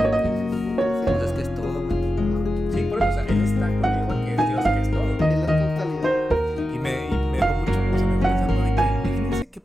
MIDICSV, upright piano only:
0, 0, Header, 1, 2, 480
1, 0, Start_track
1, 0, Tempo, 550459
1, 937, Time_signature, 4, 2, 24, 8
1, 8215, End_track
2, 0, Start_track
2, 0, Title_t, "Upright piano"
2, 0, Program_c, 0, 0
2, 40, Note_on_c, 0, 73, 76
2, 108, Note_off_c, 0, 73, 0
2, 109, Note_on_c, 0, 75, 90
2, 681, Note_on_c, 0, 73, 80
2, 715, Note_off_c, 0, 75, 0
2, 920, Note_off_c, 0, 73, 0
2, 933, Note_on_c, 0, 73, 73
2, 2342, Note_off_c, 0, 73, 0
2, 2625, Note_on_c, 0, 77, 87
2, 3344, Note_on_c, 0, 78, 88
2, 3363, Note_off_c, 0, 77, 0
2, 3788, Note_off_c, 0, 78, 0
2, 3822, Note_on_c, 0, 80, 93
2, 3990, Note_on_c, 0, 78, 68
2, 4011, Note_off_c, 0, 80, 0
2, 4052, Note_off_c, 0, 78, 0
2, 4056, Note_on_c, 0, 77, 93
2, 4547, Note_on_c, 0, 75, 87
2, 4551, Note_off_c, 0, 77, 0
2, 4767, Note_off_c, 0, 75, 0
2, 4780, Note_on_c, 0, 75, 83
2, 5269, Note_on_c, 0, 72, 84
2, 5273, Note_off_c, 0, 75, 0
2, 5502, Note_on_c, 0, 70, 84
2, 5510, Note_off_c, 0, 72, 0
2, 6468, Note_on_c, 0, 77, 106
2, 6487, Note_off_c, 0, 70, 0
2, 7188, Note_on_c, 0, 78, 88
2, 7203, Note_off_c, 0, 77, 0
2, 7656, Note_on_c, 0, 80, 97
2, 7676, Note_off_c, 0, 78, 0
2, 8215, Note_off_c, 0, 80, 0
2, 8215, End_track
0, 0, End_of_file